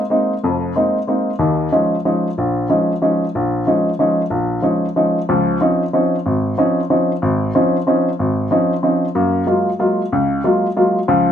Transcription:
grand piano
0.10 G#3 A#3 C4 D#4
0.44 F1 F2
0.76 G#3 A#3 C4 D#4
1.07 G#3 A#3 C4 D#4
1.39 D#2 D#3
1.72 F3 G#3 C#4 D#4
2.05 F3 G#3 C#4 D#4
2.38 A#1
2.69 F3 G#3 C#4 D#4
3.02 F3 G#3 C#4 D#4
3.35 A#1
3.67 F3 G#3 C#4 D#4
3.99 F3 G#3 C#4 D#4
4.30 A#1
4.62 F3 G#3 C#4 D#4
4.96 F3 G#3 C#4 D#4
5.29 C#2 F3
5.61 F3 C4 C#4 D#4
5.93 F3 C4 C#4 D#4
6.26 G#1
6.58 F3 C4 C#4 D#4
6.90 F3 C4 C#4 D#4
7.22 G#1
7.55 F3 C4 C#4 D#4
7.87 F3 C4 C#4 D#4
8.19 G#1
8.51 F3 C4 C#4 D#4
8.83 F3 C4 C#4 D#4
9.15 F#2 A#3
9.46 F#3 G#3 A#3 F4
9.79 F#3 G#3 A#3 F4
10.12 C#2
10.44 F#3 G#3 A#3 F4
10.77 F#3 G#3 A#3 F4
11.08 C#2 F3

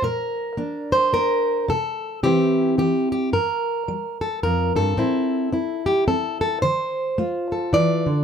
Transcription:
steel-string acoustic guitar
0.02 A#2 A#4
0.57 A#3 D4
0.92 C5
1.13 A#3 A#4
1.68 C3 A4
2.23 C3 E3 C4 E4 G4
2.78 E3 G4
3.12 G4
3.33 G2 A#4
3.88 G3
4.21 A4
4.43 F2 A#4
4.76 G2 A4
4.97 A2 C4 E4
5.53 C4 E4
5.86 G4
6.08 C4 A4
6.41 A4
6.62 D3 C5
7.18 A3 F4
7.52 A4
7.73 E3 D5
8.06 D3

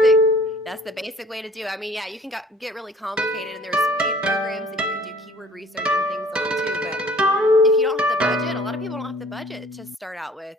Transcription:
guzheng
Already playing: B2 A4
3.17 B4
3.73 D5
4.00 E5
4.23 G3 G5
4.79 E5
5.77 E5
5.85 D5
6.35 B4
6.45 B4
6.51 B4
6.59 B4
6.67 B4
6.75 B4
6.82 B4
6.92 B4
6.99 B4
7.07 B4
7.19 G4
7.41 A4
7.99 D5
8.20 B2 B4

